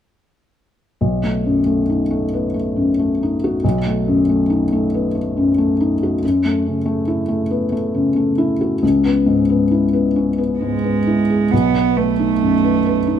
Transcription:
1.01 felt piano B1
1.23 felt piano A3
1.46 felt piano F#2
1.66 felt piano A3
1.89 felt piano D#4
2.11 felt piano A3
2.34 felt piano B3
2.54 felt piano A3
2.76 felt piano F#2
2.99 felt piano A3
3.23 felt piano D#4
3.44 felt piano F#4
3.64 felt piano B1
3.87 felt piano A3
4.08 felt piano F#2
4.29 felt piano A3
4.50 felt piano D#4
4.72 felt piano A3
4.94 felt piano B3
5.15 felt piano A3
5.37 felt piano F#2
5.58 felt piano A3
5.80 felt piano D#4
6.03 felt piano F#4
6.24 felt piano F#2
6.45 felt piano A3
6.66 felt piano C#3
6.86 felt piano A3
7.08 felt piano E4
7.28 felt piano A3
7.51 felt piano B3
7.72 felt piano A3
7.94 felt piano C#3
8.16 felt piano A3
8.38 felt piano E4
8.61 felt piano F#4
8.83 felt piano C#2
9.05 felt piano B3
9.26 felt piano G#2
9.50 felt piano B3
9.71 felt piano E4
9.93 felt piano B3
10.16 felt piano C#4
10.38 felt piano B3
10.60 felt piano G#2, cello G#3
10.84 felt piano B3
11.07 felt piano E4
11.30 felt piano G#4
11.51 felt piano B1, cello B3
11.75 felt piano B3
11.97 cello A3, felt piano B4
12.19 felt piano D#4
12.42 felt piano F#2
12.64 felt piano B3
12.86 felt piano B4
13.07 felt piano D#4

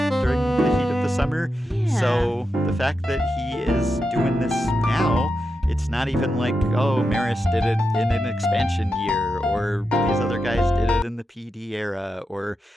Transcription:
Already playing: upright bass G2
0.10 tenor saxophone C4
0.23 upright bass D2, tenor saxophone B3
0.58 grand piano E3 A3 D4 F#4
0.73 upright bass G2
1.21 upright bass B2
1.70 upright bass A2
2.20 upright bass G2
2.54 grand piano D3 G3 C4 F4
2.68 upright bass F2
3.04 grand piano E5
3.17 upright bass D2, grand piano F5
3.52 grand piano A4
3.67 upright bass C2, grand piano C3 F3 A#3 E4 D5
4.01 grand piano F5, muted upright bass stroke
4.16 upright bass A#1, grand piano C3 F3 A#3 E4 E5
4.49 grand piano G5, muted upright bass stroke
4.64 upright bass A1
4.68 grand piano A#5
4.84 grand piano D6
4.99 grand piano D3 G3 C4 F4 C6
5.13 upright bass E2, grand piano A#5
5.63 upright bass D2
6.13 upright bass G2, grand piano C#3 F#3 B3 E4
6.47 grand piano D3 G3 C4 F4
6.62 upright bass A2
6.96 grand piano D3 G3 C4 D4
7.11 upright bass A#2, grand piano G5
7.27 upright bass G2
7.44 upright bass F2, grand piano F5
7.60 upright bass A2, grand piano G5
7.79 grand piano A5
7.95 grand piano F5
8.10 upright bass G2, grand piano E5
8.43 grand piano F5
8.59 upright bass F2, grand piano G5
8.92 grand piano A5, muted upright bass stroke
9.08 upright bass D2, grand piano A#5
9.43 grand piano F5
9.57 upright bass A1
9.91 grand piano D3 G3 C4 F4 A#4 F5 G5 A#5
10.06 upright bass G1, grand piano G4 C5 G5
10.55 upright bass F1, grand piano F4 C5 F5
10.89 grand piano A#4 A#5

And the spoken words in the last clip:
during the heat of the summer. yeah So the fact that he is doing this now, it's not even like, oh, Maris did it in an expansion year, or these other guys did it in the PED era, or